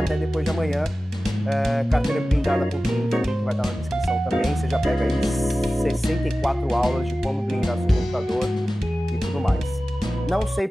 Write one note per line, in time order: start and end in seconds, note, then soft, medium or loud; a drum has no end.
0.06 0.45 D#2 medium
0.06 0.71 F#4 medium
0.06 kick soft
0.06 ride medium
0.33 ride medium
0.46 0.85 F2 medium
0.46 kick soft
0.46 snare medium
0.46 hi-hat pedal medium
0.46 ride medium
0.73 ride medium
0.86 1.25 F#2 medium
0.86 kick soft
0.86 ride medium
1.12 snare soft
1.12 ride medium
1.25 1.64 G#2 loud
1.25 kick soft
1.25 snare medium
1.25 hi-hat pedal medium
1.25 ride medium
1.52 ride medium
1.65 2.04 A#2 medium
1.65 kick soft
1.65 snare soft
1.65 ride medium
1.91 2.06 B4 loud
1.91 kick medium
1.91 ride medium
2.04 2.44 C#3 medium
2.04 kick soft
2.04 snare medium
2.04 hi-hat pedal medium
2.04 ride medium
2.10 2.35 C#5 loud
2.31 2.46 D#5 loud
2.31 kick medium
2.31 ride medium
2.44 2.84 F#2 loud
2.44 2.69 F#3 medium
2.44 2.69 C#4 medium
2.44 2.69 D#4 medium
2.44 2.69 F4 medium
2.44 2.69 A#4 medium
2.44 kick soft
2.44 ride medium
2.49 2.73 C#5 medium
2.71 2.86 F4 medium
2.71 ride medium
2.84 3.23 A#2 loud
2.84 kick soft
2.84 snare medium
2.84 hi-hat pedal medium
2.84 ride medium
2.89 3.13 A#4 medium
3.11 3.24 G#3 medium
3.11 3.24 C4 medium
3.11 3.24 D#4 medium
3.11 3.24 F#4 medium
3.11 3.24 A#4 loud
3.11 3.25 C#5 loud
3.11 ride medium
3.24 3.63 G#2 medium
3.24 3.52 C5 loud
3.24 kick soft
3.24 ride medium
3.51 3.67 C#5 loud
3.51 ride medium
3.64 3.77 F#2 loud
3.64 3.92 D#5 loud
3.64 kick soft
3.64 snare medium
3.64 hi-hat pedal medium
3.64 ride medium
3.77 3.91 D#2 medium
3.91 4.04 C2 medium
3.91 4.05 F5 loud
3.91 ride medium
4.03 4.29 F2 medium
4.03 kick soft
4.03 ride medium
4.08 4.32 F#5 loud
4.30 4.38 F2 soft
4.30 4.43 G#3 medium
4.30 4.43 C4 medium
4.30 4.43 D#4 medium
4.30 4.43 F#4 medium
4.30 4.43 A#4 loud
4.30 4.48 F5 loud
4.30 ride medium
4.44 4.83 D#2 loud
4.44 kick soft
4.44 snare medium
4.44 hi-hat pedal medium
4.44 ride medium
4.48 4.72 F#5 loud
4.70 5.09 F5 loud
4.70 ride medium
4.83 5.22 C#2 loud
4.83 5.96 G#3 medium
4.83 5.96 C#4 medium
4.83 5.96 D#4 medium
4.83 5.96 F4 medium
4.83 5.96 B4 medium
4.83 kick soft
4.83 ride medium
4.96 snare soft
5.10 snare medium
5.10 ride medium
5.23 5.62 B1 loud
5.23 kick soft
5.23 snare medium
5.23 hi-hat pedal medium
5.23 ride medium
5.50 ride medium
5.63 6.02 A#1 medium
5.63 kick soft
5.63 ride medium
5.90 ride medium
6.03 6.42 B1 loud
6.03 6.30 D#4 medium
6.03 kick soft
6.03 snare medium
6.03 hi-hat pedal medium
6.03 ride medium
6.30 6.44 D#4 medium
6.30 ride medium
6.44 6.82 C#2 medium
6.44 6.81 F4 medium
6.44 kick soft
6.44 ride medium
6.70 snare medium
6.70 ride soft
6.83 7.22 D#2 medium
6.83 7.25 F4 medium
6.83 kick soft
6.83 snare medium
6.83 hi-hat pedal medium
6.83 ride medium
7.10 ride soft
7.23 7.62 G#2 medium
7.23 7.50 G4 medium
7.23 kick soft
7.23 ride medium
7.50 7.87 F3 medium
7.50 7.87 B3 medium
7.50 7.88 D#4 medium
7.50 7.64 G4 medium
7.50 ride soft
7.62 8.02 F2 medium
7.62 7.90 F4 medium
7.62 kick soft
7.62 snare medium
7.62 hi-hat pedal medium
7.62 ride medium
7.89 8.02 F#3 medium
7.89 8.02 A#3 medium
7.89 8.02 E4 medium
7.89 8.65 F#4 loud
7.89 8.02 G#4 medium
7.89 kick medium
7.89 crash medium
8.02 8.27 F#2 medium
8.29 8.37 F#2 soft
8.29 snare soft
8.29 ride soft
8.41 8.81 G#2 medium
8.41 kick soft
8.41 snare medium
8.41 hi-hat pedal medium
8.41 ride medium
8.55 snare soft
8.68 snare soft
8.68 ride soft
8.81 9.20 E2 medium
8.81 9.19 G#4 medium
8.81 kick soft
8.81 ride medium
9.08 ride soft
9.18 9.22 A4 medium
9.18 hi-hat pedal medium
9.18 ride medium
9.22 9.61 F#2 medium
9.22 9.60 A#4 loud
9.22 kick soft
9.22 snare medium
9.48 9.61 F3 medium
9.48 9.61 B3 medium
9.48 9.61 D#4 medium
9.48 kick medium
9.48 ride medium
9.61 10.00 C#2 medium
9.61 10.31 B4 loud
9.61 kick soft
9.61 ride medium
9.88 ride soft
10.01 10.40 A#1 medium
10.01 10.26 F3 medium
10.01 10.26 B3 medium
10.01 10.27 D#4 medium
10.01 kick soft
10.01 snare medium
10.01 hi-hat pedal medium
10.01 ride medium
10.28 10.60 C#5 loud
10.28 ride soft
10.41 10.60 B1 medium
10.41 kick soft
10.41 ride medium